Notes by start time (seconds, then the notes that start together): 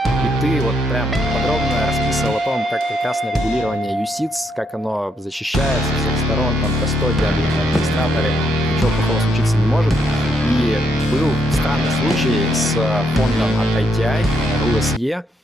Already playing: G5
0.05 C2 C3, kick, crash
0.60 crash
1.13 D1 D2 F5, kick, crash
1.71 crash
2.01 snare
2.25 crash
2.81 crash
3.35 kick, crash
5.55 D1 D2, kick, crash
6.64 open hi-hat
7.19 D#1 D#2, kick
7.49 snare
7.73 snare, open hi-hat
8.82 A1 A2, kick, open hi-hat
9.91 D1 D2, kick, open hi-hat
11.00 open hi-hat
11.54 D#1 D#2, kick
11.84 snare
12.08 snare, open hi-hat
13.16 A1 A2, kick, open hi-hat
14.24 D1 D2, kick, open hi-hat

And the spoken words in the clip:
И ты вот прям подробно расписывал о том, как прекрасно регулирование USITS, как оно защищает со всех сторон, там кастоди, администраторы, ничего плохого случиться не может. И был странный случай с фондом от ITI, RUSE,